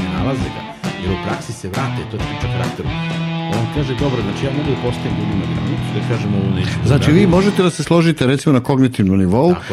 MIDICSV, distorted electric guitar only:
0, 0, Header, 1, 3, 480
1, 0, Start_track
1, 0, Key_signature, 1, "minor"
1, 0, Tempo, 448096
1, 425, Time_signature, 4, 2, 24, 8
1, 9852, End_track
2, 0, Start_track
2, 0, Title_t, "Distorted electric guitar"
2, 0, Program_c, 0, 30
2, 0, Note_on_c, 0, 42, 104
2, 0, Note_on_c, 0, 54, 119
2, 168, Note_off_c, 0, 42, 0
2, 172, Note_off_c, 0, 54, 0
2, 185, Note_on_c, 0, 48, 92
2, 196, Note_on_c, 0, 60, 106
2, 418, Note_off_c, 0, 48, 0
2, 424, Note_off_c, 0, 60, 0
2, 424, Note_on_c, 0, 45, 106
2, 435, Note_on_c, 0, 57, 117
2, 658, Note_off_c, 0, 45, 0
2, 663, Note_off_c, 0, 57, 0
2, 895, Note_on_c, 0, 55, 102
2, 911, Note_on_c, 0, 67, 118
2, 1133, Note_off_c, 0, 55, 0
2, 1141, Note_off_c, 0, 67, 0
2, 1155, Note_on_c, 0, 53, 93
2, 1162, Note_on_c, 0, 65, 103
2, 1383, Note_off_c, 0, 53, 0
2, 1387, Note_off_c, 0, 65, 0
2, 1872, Note_on_c, 0, 47, 108
2, 1890, Note_on_c, 0, 59, 106
2, 2102, Note_off_c, 0, 47, 0
2, 2110, Note_off_c, 0, 59, 0
2, 2125, Note_on_c, 0, 45, 78
2, 2307, Note_off_c, 0, 45, 0
2, 2351, Note_on_c, 0, 50, 93
2, 2360, Note_on_c, 0, 62, 113
2, 2581, Note_off_c, 0, 50, 0
2, 2586, Note_off_c, 0, 62, 0
2, 2592, Note_on_c, 0, 47, 88
2, 2599, Note_on_c, 0, 59, 115
2, 2822, Note_off_c, 0, 47, 0
2, 2825, Note_off_c, 0, 59, 0
2, 3052, Note_on_c, 0, 52, 98
2, 3060, Note_on_c, 0, 64, 108
2, 4012, Note_off_c, 0, 52, 0
2, 4016, Note_off_c, 0, 64, 0
2, 4025, Note_on_c, 0, 45, 98
2, 4028, Note_on_c, 0, 57, 96
2, 4258, Note_off_c, 0, 45, 0
2, 4258, Note_on_c, 0, 40, 96
2, 4260, Note_off_c, 0, 57, 0
2, 4290, Note_on_c, 0, 47, 108
2, 4300, Note_on_c, 0, 52, 118
2, 7811, Note_off_c, 0, 40, 0
2, 7815, Note_on_c, 0, 40, 92
2, 7830, Note_off_c, 0, 47, 0
2, 7834, Note_on_c, 0, 47, 104
2, 7841, Note_off_c, 0, 52, 0
2, 7846, Note_on_c, 0, 52, 116
2, 8034, Note_off_c, 0, 40, 0
2, 8043, Note_off_c, 0, 47, 0
2, 8049, Note_off_c, 0, 52, 0
2, 9852, End_track
3, 0, Start_track
3, 0, Title_t, "Muted distorted electric guitar strokes"
3, 671, Note_on_c, 9, 29, 65
3, 779, Note_off_c, 9, 29, 0
3, 2830, Note_on_c, 9, 29, 61
3, 2938, Note_off_c, 9, 29, 0
3, 9852, End_track
0, 0, End_of_file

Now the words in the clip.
ne nalaze ga, jer u praksi se vrate, to je priča o karakteru. On kaže, dobro, znači ja mogu da postavim ljudima granicu i da kažem ovo neću da Znači, vi uradim. možete da se složite recimo na kognitivnom nivou,